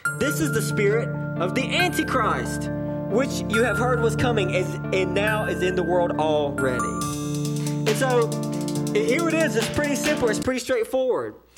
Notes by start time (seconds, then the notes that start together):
0.05 D2 A2 D3 F3 F6
0.27 F3
0.49 A3
0.71 D4
0.93 D5
1.14 D4
1.36 A3 D4
1.58 F3
1.79 D3 G6
2.01 F3
2.23 A3
2.45 D4
2.66 D5
2.88 D4
3.10 A3 D4
3.32 F3
3.53 D3 F6
3.75 F3
3.97 A3
4.19 D4
4.40 D5
4.62 D4
4.84 A3 D4
5.06 F3
5.27 D3 G6
5.49 F3
5.71 A3
5.93 D4
6.14 D5
6.36 D4
6.58 A3 D4 F6
6.79 F3 D6
7.01 D3 A3 F4, closed hi-hat, crash
7.13 closed hi-hat
7.23 F3
7.35 closed hi-hat
7.45 A3, closed hi-hat
7.56 closed hi-hat
7.66 D4, closed hi-hat
7.88 D5, snare, clap, closed hi-hat
8.00 closed hi-hat
8.10 D4, closed hi-hat
8.22 closed hi-hat
8.32 A3 D4, closed hi-hat
8.43 closed hi-hat
8.54 F3, closed hi-hat
8.61 closed hi-hat
8.68 closed hi-hat
8.75 D3, closed hi-hat
8.87 closed hi-hat
8.97 F3
9.09 closed hi-hat
9.19 A3, closed hi-hat
9.30 closed hi-hat
9.40 D4, closed hi-hat
9.61 D5, snare, clap, closed hi-hat
9.74 closed hi-hat
9.84 D4, closed hi-hat
9.96 closed hi-hat
10.05 A3 D4, snare, clap, closed hi-hat
10.17 closed hi-hat
10.27 F3, closed hi-hat
10.35 closed hi-hat